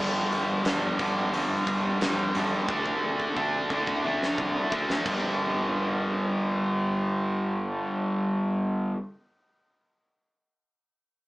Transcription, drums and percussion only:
0.32 open hi-hat
0.65 snare, open hi-hat
0.99 kick, open hi-hat
1.34 open hi-hat
1.67 kick, open hi-hat
2.01 snare, open hi-hat
2.35 open hi-hat
2.69 kick
2.86 kick
3.20 kick
3.37 kick
3.70 kick
3.87 kick
4.23 snare
4.38 kick
4.72 kick
4.90 snare
5.06 kick, crash

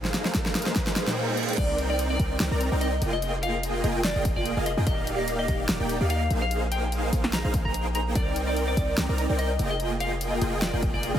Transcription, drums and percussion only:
0.05 snare
0.14 snare, closed hi-hat
0.25 snare
0.35 kick, snare, closed hi-hat
0.46 snare
0.55 snare, closed hi-hat
0.59 closed hi-hat
0.62 closed hi-hat
0.66 snare
0.76 kick, snare, closed hi-hat
0.87 snare
0.96 snare, closed hi-hat
1.07 snare
1.37 closed hi-hat
1.43 closed hi-hat
1.49 closed hi-hat
1.53 closed hi-hat
1.58 kick, closed hi-hat, crash
1.78 closed hi-hat
1.99 closed hi-hat
2.20 kick, closed hi-hat
2.40 snare, closed hi-hat
2.61 closed hi-hat
2.81 closed hi-hat
3.02 closed hi-hat
3.22 closed hi-hat
3.43 closed hi-hat
3.63 closed hi-hat
3.84 closed hi-hat
4.04 snare, closed hi-hat
4.25 kick, closed hi-hat
4.46 closed hi-hat
4.66 closed hi-hat
4.87 kick, closed hi-hat
5.07 closed hi-hat
5.28 closed hi-hat
5.48 kick, closed hi-hat
5.69 snare, closed hi-hat
5.89 closed hi-hat
6.10 closed hi-hat
6.31 closed hi-hat
6.51 closed hi-hat
6.72 closed hi-hat
6.92 closed hi-hat
7.13 kick, closed hi-hat
7.24 snare
7.33 snare, closed hi-hat
7.54 kick, closed hi-hat
7.74 closed hi-hat
7.95 closed hi-hat
8.15 kick, closed hi-hat
8.36 closed hi-hat
8.57 closed hi-hat
8.77 kick, closed hi-hat
8.98 snare, closed hi-hat
9.18 closed hi-hat
9.39 closed hi-hat
9.59 closed hi-hat
9.80 closed hi-hat
10.00 closed hi-hat
10.21 closed hi-hat
10.42 closed hi-hat
10.62 snare, closed hi-hat
10.83 kick, closed hi-hat
11.03 closed hi-hat

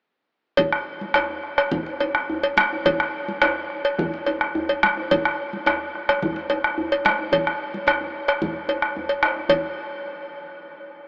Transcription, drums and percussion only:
0.57 bombo rim, bombo low, cowbell, high conga, djembe bass, low conga
0.72 bombo rim
1.01 high conga
1.14 bombo rim, cowbell, djembe slap, djembe bass
1.30 djembe tone
1.43 bombo rim
1.58 bombo rim, cowbell, high conga
1.72 bombo rim, bombo low, high conga, low conga, djembe bass
1.86 djembe slap
2.00 bombo rim, cowbell, djembe tone
2.15 bombo rim
2.30 djembe bass
2.43 cowbell, high conga
2.57 bombo rim, high conga
2.73 djembe tone
2.85 bombo rim, bombo low, cowbell, high conga, low conga, djembe bass
3.00 bombo rim
3.28 high conga
3.42 bombo rim, cowbell, djembe slap, djembe bass
3.70 bombo rim
3.85 cowbell
3.98 bombo rim, bombo low, high conga, djembe bass, low conga
4.14 djembe slap
4.26 bombo rim, cowbell, djembe tone
4.41 bombo rim
4.55 djembe bass
4.69 cowbell, high conga
4.83 bombo rim, high conga
4.97 djembe tone
5.11 bombo rim, bombo low, cowbell, high conga, djembe bass, low conga
5.25 bombo rim
5.53 high conga
5.66 bombo rim, cowbell, djembe slap, djembe bass
5.95 bombo rim
6.09 bombo rim, cowbell, high conga
6.22 bombo rim, bombo low, high conga, djembe bass, low conga
6.36 djembe slap
6.50 bombo rim, cowbell, djembe tone
6.64 bombo rim
6.78 djembe bass
6.92 cowbell, high conga
7.05 bombo rim, djembe slap, high conga
7.19 djembe tone
7.32 bombo low, cowbell, djembe bass, low conga
7.47 bombo rim
7.74 high conga
7.87 bombo rim, cowbell, djembe slap, djembe bass
8.01 djembe slap, djembe tone
8.28 bombo rim, cowbell
8.42 bombo low, high conga, djembe bass, low conga
8.69 bombo rim, cowbell, djembe tone
8.82 bombo rim
8.96 djembe slap, high conga, djembe bass
9.09 cowbell
9.23 bombo rim, djembe slap
9.36 djembe slap, djembe tone
9.49 bombo low, cowbell, djembe bass, low conga

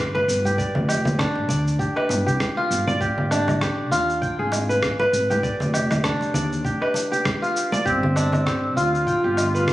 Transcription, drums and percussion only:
0.15 muted conga
0.29 cabasa
0.45 high conga, cabasa
0.58 kick, cabasa
0.75 low conga
0.89 cabasa, low woodblock
1.05 high conga, low conga, cabasa
1.19 kick, cross-stick, cabasa
1.36 muted conga
1.49 muted conga, cabasa
1.67 cabasa
1.79 kick, cabasa
1.97 low woodblock
2.09 muted conga, high conga, cabasa
2.28 cabasa
2.40 kick, cross-stick, high conga, cabasa
2.71 cabasa
2.87 muted conga, high conga, cabasa
3.01 kick, cabasa
3.18 low conga
3.31 cabasa, low woodblock
3.48 high conga, low conga, cabasa, low woodblock
3.61 kick, cross-stick, cabasa
3.92 cabasa
4.10 cabasa
4.22 kick, cabasa
4.52 muted conga, cabasa, low woodblock
4.70 cabasa
4.83 kick, cross-stick, cabasa
5.00 muted conga
5.14 cabasa
5.31 high conga, cabasa
5.43 kick, cabasa
5.60 low conga, cabasa
5.74 cabasa, low woodblock
5.91 cross-stick, high conga, low conga, cabasa, low woodblock
6.04 kick, cross-stick, cabasa
6.21 muted conga, cabasa
6.34 muted conga, low conga, cabasa
6.52 cabasa
6.65 kick, cabasa
6.82 low woodblock
6.94 muted conga, high conga, cabasa
7.13 cabasa
7.25 kick, cross-stick, high conga, cabasa
7.44 cabasa
7.57 cabasa
7.72 muted conga, high conga, cabasa
7.86 kick, cabasa
8.03 low conga
8.16 cabasa, low woodblock
8.32 high conga, low conga, cabasa, low woodblock
8.46 kick, cross-stick, cabasa
8.78 cabasa
8.95 cabasa
9.07 kick, cabasa
9.37 muted conga, cabasa, low woodblock
9.55 cabasa
9.68 kick, cross-stick, cabasa

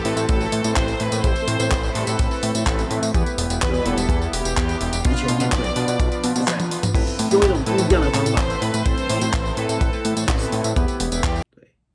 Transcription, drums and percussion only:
0.05 open hi-hat
0.17 closed hi-hat, tambourine
0.29 kick, closed hi-hat, tambourine
0.41 tambourine
0.52 open hi-hat
0.64 closed hi-hat, tambourine
0.76 kick, clap, closed hi-hat, tambourine
0.88 closed hi-hat, tambourine
1.00 open hi-hat
1.12 closed hi-hat, tambourine
1.24 kick, closed hi-hat, tambourine
1.36 closed hi-hat, tambourine
1.48 open hi-hat
1.60 closed hi-hat, tambourine
1.71 kick, clap, closed hi-hat, tambourine
1.83 tambourine
1.95 open hi-hat
2.07 closed hi-hat, tambourine
2.19 kick, closed hi-hat, tambourine
2.31 tambourine
2.43 open hi-hat
2.55 closed hi-hat, tambourine
2.66 kick, clap, closed hi-hat
2.79 closed hi-hat, tambourine
2.91 open hi-hat
3.03 closed hi-hat, tambourine
3.14 kick, closed hi-hat, tambourine
3.26 closed hi-hat, tambourine
3.38 open hi-hat
3.50 closed hi-hat, tambourine
3.62 kick, clap, closed hi-hat
3.74 tambourine
3.86 open hi-hat
3.98 closed hi-hat, tambourine
4.09 kick, closed hi-hat, tambourine
4.21 tambourine
4.33 open hi-hat
4.45 closed hi-hat, tambourine
4.57 kick, clap, closed hi-hat
4.69 closed hi-hat, tambourine
4.81 open hi-hat
4.93 closed hi-hat, tambourine
5.05 kick, closed hi-hat, tambourine
5.17 closed hi-hat, tambourine
5.28 open hi-hat
5.40 closed hi-hat, tambourine
5.52 kick, clap, closed hi-hat, tambourine
5.64 closed hi-hat, tambourine
5.76 open hi-hat
5.88 closed hi-hat, tambourine
6.00 kick, closed hi-hat, tambourine
6.12 closed hi-hat, tambourine
6.24 open hi-hat
6.36 closed hi-hat, tambourine
6.48 clap, closed hi-hat, high tom, tambourine
6.60 closed hi-hat, high tom, tambourine
6.71 open hi-hat
6.83 closed hi-hat, mid tom, tambourine
6.94 kick, closed hi-hat, tambourine, crash
7.07 closed hi-hat, tambourine
7.19 open hi-hat
7.31 closed hi-hat, tambourine
7.43 kick, clap, closed hi-hat, tambourine
7.55 tambourine
7.66 open hi-hat
7.78 closed hi-hat, tambourine
7.90 kick, closed hi-hat, tambourine
8.02 tambourine
8.14 clap, open hi-hat
8.26 closed hi-hat, tambourine
8.37 kick, clap, closed hi-hat, tambourine
8.50 closed hi-hat, tambourine
8.62 open hi-hat
8.74 closed hi-hat, tambourine
8.86 kick, closed hi-hat, tambourine
8.98 closed hi-hat, tambourine
9.10 open hi-hat
9.21 closed hi-hat, tambourine
9.33 kick, clap, closed hi-hat
9.45 tambourine
9.57 open hi-hat
9.69 closed hi-hat, tambourine
9.81 kick, closed hi-hat, tambourine
9.93 tambourine
10.05 open hi-hat
10.17 closed hi-hat, tambourine
10.28 kick, clap, closed hi-hat
10.41 closed hi-hat, tambourine
10.52 open hi-hat
10.64 closed hi-hat, tambourine
10.76 kick, closed hi-hat, tambourine
10.88 closed hi-hat, tambourine
11.00 open hi-hat
11.12 closed hi-hat, tambourine
11.24 kick, clap, closed hi-hat
11.36 tambourine

